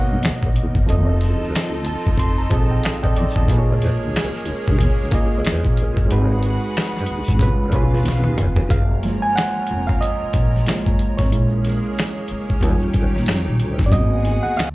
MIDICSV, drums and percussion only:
0, 0, Header, 1, 2, 480
1, 0, Start_track
1, 0, Key_signature, 6, "major"
1, 0, Tempo, 652174
1, 646, Time_signature, 4, 2, 24, 8
1, 10815, End_track
2, 0, Start_track
2, 0, Title_t, "Drums"
2, 168, Note_on_c, 9, 42, 80
2, 182, Note_on_c, 9, 26, 101
2, 187, Note_on_c, 9, 38, 125
2, 242, Note_off_c, 9, 42, 0
2, 256, Note_off_c, 9, 26, 0
2, 261, Note_off_c, 9, 38, 0
2, 314, Note_on_c, 9, 36, 103
2, 387, Note_off_c, 9, 36, 0
2, 411, Note_on_c, 9, 42, 71
2, 484, Note_off_c, 9, 42, 0
2, 552, Note_on_c, 9, 36, 94
2, 626, Note_off_c, 9, 36, 0
2, 653, Note_on_c, 9, 42, 85
2, 727, Note_off_c, 9, 42, 0
2, 890, Note_on_c, 9, 42, 54
2, 907, Note_on_c, 9, 38, 34
2, 963, Note_off_c, 9, 42, 0
2, 981, Note_off_c, 9, 38, 0
2, 1143, Note_on_c, 9, 42, 93
2, 1145, Note_on_c, 9, 26, 94
2, 1150, Note_on_c, 9, 38, 102
2, 1217, Note_off_c, 9, 42, 0
2, 1219, Note_off_c, 9, 26, 0
2, 1224, Note_off_c, 9, 38, 0
2, 1359, Note_on_c, 9, 42, 69
2, 1433, Note_off_c, 9, 42, 0
2, 1520, Note_on_c, 9, 36, 83
2, 1594, Note_off_c, 9, 36, 0
2, 1601, Note_on_c, 9, 36, 90
2, 1615, Note_on_c, 9, 42, 79
2, 1675, Note_off_c, 9, 36, 0
2, 1688, Note_off_c, 9, 42, 0
2, 1844, Note_on_c, 9, 42, 64
2, 1848, Note_on_c, 9, 36, 97
2, 1918, Note_off_c, 9, 42, 0
2, 1921, Note_off_c, 9, 36, 0
2, 2087, Note_on_c, 9, 42, 82
2, 2100, Note_on_c, 9, 26, 99
2, 2105, Note_on_c, 9, 38, 127
2, 2160, Note_off_c, 9, 42, 0
2, 2174, Note_off_c, 9, 26, 0
2, 2179, Note_off_c, 9, 38, 0
2, 2235, Note_on_c, 9, 36, 106
2, 2309, Note_off_c, 9, 36, 0
2, 2328, Note_on_c, 9, 42, 67
2, 2402, Note_off_c, 9, 42, 0
2, 2472, Note_on_c, 9, 36, 98
2, 2546, Note_off_c, 9, 36, 0
2, 2565, Note_on_c, 9, 36, 110
2, 2572, Note_on_c, 9, 42, 93
2, 2638, Note_off_c, 9, 36, 0
2, 2646, Note_off_c, 9, 42, 0
2, 2810, Note_on_c, 9, 42, 60
2, 2827, Note_on_c, 9, 38, 33
2, 2884, Note_off_c, 9, 42, 0
2, 2901, Note_off_c, 9, 38, 0
2, 3062, Note_on_c, 9, 42, 91
2, 3064, Note_on_c, 9, 26, 85
2, 3069, Note_on_c, 9, 38, 102
2, 3136, Note_off_c, 9, 42, 0
2, 3138, Note_off_c, 9, 26, 0
2, 3142, Note_off_c, 9, 38, 0
2, 3278, Note_on_c, 9, 42, 69
2, 3352, Note_off_c, 9, 42, 0
2, 3442, Note_on_c, 9, 36, 89
2, 3516, Note_off_c, 9, 36, 0
2, 3523, Note_on_c, 9, 36, 79
2, 3537, Note_on_c, 9, 42, 80
2, 3596, Note_off_c, 9, 36, 0
2, 3610, Note_off_c, 9, 42, 0
2, 3764, Note_on_c, 9, 42, 65
2, 3769, Note_on_c, 9, 36, 96
2, 3837, Note_off_c, 9, 42, 0
2, 3842, Note_off_c, 9, 36, 0
2, 4009, Note_on_c, 9, 42, 88
2, 4022, Note_on_c, 9, 26, 98
2, 4027, Note_on_c, 9, 38, 125
2, 4082, Note_off_c, 9, 42, 0
2, 4096, Note_off_c, 9, 26, 0
2, 4101, Note_off_c, 9, 38, 0
2, 4156, Note_on_c, 9, 36, 114
2, 4229, Note_off_c, 9, 36, 0
2, 4249, Note_on_c, 9, 42, 67
2, 4323, Note_off_c, 9, 42, 0
2, 4393, Note_on_c, 9, 36, 87
2, 4467, Note_off_c, 9, 36, 0
2, 4494, Note_on_c, 9, 42, 82
2, 4567, Note_off_c, 9, 42, 0
2, 4730, Note_on_c, 9, 42, 59
2, 4803, Note_off_c, 9, 42, 0
2, 4982, Note_on_c, 9, 42, 85
2, 4984, Note_on_c, 9, 26, 86
2, 4989, Note_on_c, 9, 38, 118
2, 5055, Note_off_c, 9, 42, 0
2, 5057, Note_off_c, 9, 26, 0
2, 5062, Note_off_c, 9, 38, 0
2, 5128, Note_on_c, 9, 38, 34
2, 5199, Note_on_c, 9, 42, 72
2, 5201, Note_off_c, 9, 38, 0
2, 5272, Note_off_c, 9, 42, 0
2, 5361, Note_on_c, 9, 36, 86
2, 5434, Note_off_c, 9, 36, 0
2, 5441, Note_on_c, 9, 36, 89
2, 5453, Note_on_c, 9, 42, 83
2, 5515, Note_off_c, 9, 36, 0
2, 5527, Note_off_c, 9, 42, 0
2, 5680, Note_on_c, 9, 42, 65
2, 5688, Note_on_c, 9, 36, 93
2, 5754, Note_off_c, 9, 42, 0
2, 5761, Note_off_c, 9, 36, 0
2, 5848, Note_on_c, 9, 38, 37
2, 5922, Note_off_c, 9, 38, 0
2, 5929, Note_on_c, 9, 42, 79
2, 5948, Note_on_c, 9, 38, 62
2, 6002, Note_off_c, 9, 42, 0
2, 6022, Note_off_c, 9, 38, 0
2, 6063, Note_on_c, 9, 48, 63
2, 6136, Note_off_c, 9, 48, 0
2, 6166, Note_on_c, 9, 45, 95
2, 6169, Note_on_c, 9, 42, 64
2, 6240, Note_off_c, 9, 45, 0
2, 6243, Note_off_c, 9, 42, 0
2, 6303, Note_on_c, 9, 43, 92
2, 6377, Note_off_c, 9, 43, 0
2, 6405, Note_on_c, 9, 36, 112
2, 6410, Note_on_c, 9, 42, 79
2, 6478, Note_off_c, 9, 36, 0
2, 6483, Note_off_c, 9, 42, 0
2, 6646, Note_on_c, 9, 42, 53
2, 6664, Note_on_c, 9, 38, 34
2, 6720, Note_off_c, 9, 42, 0
2, 6738, Note_off_c, 9, 38, 0
2, 6899, Note_on_c, 9, 42, 83
2, 6902, Note_on_c, 9, 26, 82
2, 6906, Note_on_c, 9, 38, 107
2, 6973, Note_off_c, 9, 42, 0
2, 6975, Note_off_c, 9, 26, 0
2, 6980, Note_off_c, 9, 38, 0
2, 7115, Note_on_c, 9, 42, 65
2, 7189, Note_off_c, 9, 42, 0
2, 7281, Note_on_c, 9, 36, 82
2, 7355, Note_off_c, 9, 36, 0
2, 7377, Note_on_c, 9, 42, 86
2, 7451, Note_off_c, 9, 42, 0
2, 7605, Note_on_c, 9, 42, 67
2, 7609, Note_on_c, 9, 36, 92
2, 7678, Note_off_c, 9, 42, 0
2, 7682, Note_off_c, 9, 36, 0
2, 7772, Note_on_c, 9, 38, 35
2, 7846, Note_off_c, 9, 38, 0
2, 7849, Note_on_c, 9, 42, 77
2, 7863, Note_on_c, 9, 26, 92
2, 7868, Note_on_c, 9, 38, 118
2, 7923, Note_off_c, 9, 42, 0
2, 7937, Note_off_c, 9, 26, 0
2, 7941, Note_off_c, 9, 38, 0
2, 7996, Note_on_c, 9, 36, 108
2, 8070, Note_off_c, 9, 36, 0
2, 8090, Note_on_c, 9, 42, 61
2, 8163, Note_off_c, 9, 42, 0
2, 8231, Note_on_c, 9, 42, 49
2, 8234, Note_on_c, 9, 36, 90
2, 8250, Note_on_c, 9, 38, 36
2, 8305, Note_off_c, 9, 42, 0
2, 8308, Note_off_c, 9, 36, 0
2, 8324, Note_off_c, 9, 38, 0
2, 8334, Note_on_c, 9, 42, 78
2, 8408, Note_off_c, 9, 42, 0
2, 8571, Note_on_c, 9, 42, 53
2, 8589, Note_on_c, 9, 38, 32
2, 8645, Note_off_c, 9, 42, 0
2, 8662, Note_off_c, 9, 38, 0
2, 8821, Note_on_c, 9, 42, 90
2, 8824, Note_on_c, 9, 26, 83
2, 8828, Note_on_c, 9, 38, 110
2, 8895, Note_off_c, 9, 42, 0
2, 8897, Note_off_c, 9, 26, 0
2, 8902, Note_off_c, 9, 38, 0
2, 9038, Note_on_c, 9, 42, 71
2, 9112, Note_off_c, 9, 42, 0
2, 9200, Note_on_c, 9, 36, 85
2, 9273, Note_off_c, 9, 36, 0
2, 9281, Note_on_c, 9, 36, 83
2, 9293, Note_on_c, 9, 42, 78
2, 9354, Note_off_c, 9, 36, 0
2, 9366, Note_off_c, 9, 42, 0
2, 9521, Note_on_c, 9, 42, 62
2, 9526, Note_on_c, 9, 36, 92
2, 9594, Note_off_c, 9, 42, 0
2, 9599, Note_off_c, 9, 36, 0
2, 9686, Note_on_c, 9, 38, 37
2, 9760, Note_off_c, 9, 38, 0
2, 9762, Note_on_c, 9, 42, 81
2, 9776, Note_on_c, 9, 26, 93
2, 9780, Note_on_c, 9, 38, 119
2, 9835, Note_off_c, 9, 42, 0
2, 9849, Note_off_c, 9, 26, 0
2, 9854, Note_off_c, 9, 38, 0
2, 10006, Note_on_c, 9, 42, 65
2, 10080, Note_off_c, 9, 42, 0
2, 10147, Note_on_c, 9, 42, 44
2, 10151, Note_on_c, 9, 36, 86
2, 10165, Note_on_c, 9, 38, 34
2, 10220, Note_off_c, 9, 42, 0
2, 10224, Note_off_c, 9, 36, 0
2, 10239, Note_off_c, 9, 38, 0
2, 10243, Note_on_c, 9, 36, 106
2, 10250, Note_on_c, 9, 42, 78
2, 10317, Note_off_c, 9, 36, 0
2, 10323, Note_off_c, 9, 42, 0
2, 10487, Note_on_c, 9, 42, 51
2, 10504, Note_on_c, 9, 38, 34
2, 10560, Note_off_c, 9, 42, 0
2, 10578, Note_off_c, 9, 38, 0
2, 10739, Note_on_c, 9, 42, 85
2, 10741, Note_on_c, 9, 26, 83
2, 10746, Note_on_c, 9, 38, 99
2, 10813, Note_off_c, 9, 42, 0
2, 10815, Note_off_c, 9, 26, 0
2, 10815, Note_off_c, 9, 38, 0
2, 10815, End_track
0, 0, End_of_file